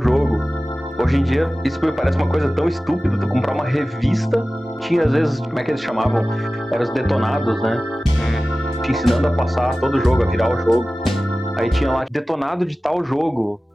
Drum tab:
CC |------------|------------|x-----------|
HH |------------|------------|--xx-xx-xx-x|
SD |------------|------------|---o-----o-o|
BD |------------|------------|o-----o----o|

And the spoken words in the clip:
jogo. Hoje em dia, isso me parece uma coisa tão estúpida, tu comprar uma revista. Tinha, às vezes, como é que eles chamavam? Eram os detonados, né? Hum. Te ensinando a passar todo o jogo, a virar o jogo. Aí tinha lá, detonado de tal jogo.